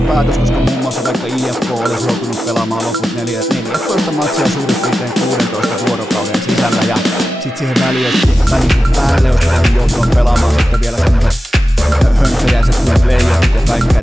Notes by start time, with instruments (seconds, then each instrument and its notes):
Already playing: wobble bass E1, ambient pad E4 B4 F#5, riser
0.67 wobble bass E1, ambient pad E4, kick, snare, riser, shaker
0.82 closed hi-hat, shaker
0.91 wobble bass E1, open hi-hat
1.05 closed hi-hat, high woodblock, shaker
1.15 wobble bass G1, kick, snare, shaker
1.29 closed hi-hat, shaker
1.38 wobble bass E1, open hi-hat
1.52 closed hi-hat, shaker
1.62 wobble bass D2, kick, snare, shaker
1.68 ambient pad B4
1.76 wobble bass D2, closed hi-hat, shaker
1.85 open hi-hat, high woodblock
2.00 wobble bass G1, closed hi-hat, shaker
2.09 kick, snare, shaker
2.23 closed hi-hat, shaker
2.33 wobble bass E1, ambient pad G5, open hi-hat
2.47 closed hi-hat, shaker
2.56 kick, snare, shaker
2.71 wobble bass E1, closed hi-hat, shaker
2.80 open hi-hat
2.94 closed hi-hat, high woodblock, shaker
3.03 kick, snare, shaker
3.18 closed hi-hat, shaker
3.27 open hi-hat
3.42 closed hi-hat, shaker
3.51 kick, snare, shaker
3.65 wobble bass D2, closed hi-hat, shaker
3.74 open hi-hat, high woodblock
3.89 wobble bass G1, closed hi-hat, shaker
3.98 kick, snare, shaker
4.12 closed hi-hat, shaker
4.22 wobble bass E2, open hi-hat
4.36 closed hi-hat, shaker
4.45 wobble bass E1, kick, snare, shaker
4.60 closed hi-hat, shaker
4.69 wobble bass E1, snare, open hi-hat
4.83 closed hi-hat, high woodblock, shaker
4.92 wobble bass G1, kick, snare, shaker
5.07 closed hi-hat, shaker
5.16 wobble bass E1, snare, open hi-hat
5.31 closed hi-hat, shaker
5.40 wobble bass D2, kick, snare, shaker
5.54 wobble bass D2, closed hi-hat, shaker
5.63 snare, open hi-hat, high woodblock
5.78 wobble bass G1, closed hi-hat, shaker
5.87 kick, snare, shaker
6.01 closed hi-hat, shaker
6.11 wobble bass E1, snare, open hi-hat
6.25 closed hi-hat, shaker
6.34 kick, snare, shaker
6.48 wobble bass E1, snare, closed hi-hat, shaker
6.58 snare, open hi-hat
6.72 wobble bass F#1, snare, closed hi-hat, high woodblock, shaker
6.82 kick, snare, shaker
6.96 snare, closed hi-hat, shaker
7.05 wobble bass E1, snare, open hi-hat
7.20 snare, closed hi-hat, shaker
7.29 reverse cymbal
7.76 snare
8.14 snare
8.23 wobble bass E1, kick, crash, ride, sub drop, shaker
8.38 closed hi-hat, shaker
8.47 wobble bass E1, open hi-hat, high woodblock, shaker
8.61 snare, closed hi-hat, shaker
8.70 kick, snare, clap, ride, shaker
8.85 wobble bass E1, closed hi-hat, high woodblock, shaker
8.94 open hi-hat, ride, shaker
9.08 wobble bass E2, closed hi-hat, ride, shaker
9.18 kick, ride, shaker
9.32 closed hi-hat, shaker
9.41 wobble bass E2, snare, clap, open hi-hat, ride, shaker
9.56 closed hi-hat, shaker
9.65 wobble bass G1, kick, snare, clap, ride, shaker
9.79 snare, closed hi-hat, shaker
9.89 wobble bass E1, open hi-hat, ride, shaker
10.03 wobble bass E1, snare, closed hi-hat, high woodblock, shaker
10.12 kick, ride, shaker
10.27 wobble bass D2, closed hi-hat, ride, shaker
10.36 open hi-hat, ride, high woodblock, shaker
10.50 snare, closed hi-hat, shaker
10.60 kick, snare, clap, ride, shaker
10.74 closed hi-hat, high woodblock, shaker
10.83 open hi-hat, ride, shaker
10.98 wobble bass E2, closed hi-hat, shaker
11.07 kick, ride, shaker
11.21 snare, closed hi-hat, shaker
11.30 open hi-hat, ride, shaker
11.45 closed hi-hat, ride, shaker
11.54 kick, snare, clap, ride, shaker
11.68 closed hi-hat, shaker
11.78 wobble bass D2, open hi-hat, ride, shaker
11.92 snare, closed hi-hat, high woodblock, shaker
12.01 wobble bass E1, kick, ride, shaker
12.16 closed hi-hat, shaker
12.25 wobble bass E1, open hi-hat, high woodblock, shaker
12.39 snare, closed hi-hat, shaker
12.48 kick, snare, clap, ride, shaker
12.63 wobble bass E1, closed hi-hat, high woodblock, shaker
12.72 open hi-hat, ride, shaker
12.87 wobble bass E2, closed hi-hat, ride, shaker
12.96 kick, ride, shaker
13.10 closed hi-hat, shaker
13.19 wobble bass E2, snare, clap, open hi-hat, ride, shaker
13.34 closed hi-hat, shaker
13.43 wobble bass G1, kick, snare, clap, ride, shaker
13.57 snare, closed hi-hat, shaker
13.67 wobble bass E1, open hi-hat, ride, shaker
13.81 wobble bass E1, snare, closed hi-hat, high woodblock, shaker
13.90 kick, ride, shaker